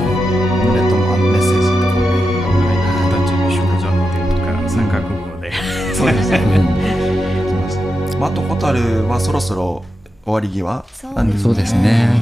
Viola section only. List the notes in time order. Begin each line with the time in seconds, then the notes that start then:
0.06 B3 F#4
1.21 B3 F#4
2.46 C#4 F4
3.86 C#4 F4
5.52 C#4 F#4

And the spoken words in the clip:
おめでとうもあのメッセージとかもね。はい、はい。誕生日、シュージョンモディンとか、三角語で。そうですね。ました、まあ、あとホタルはそろそろ終わり際。そうですね。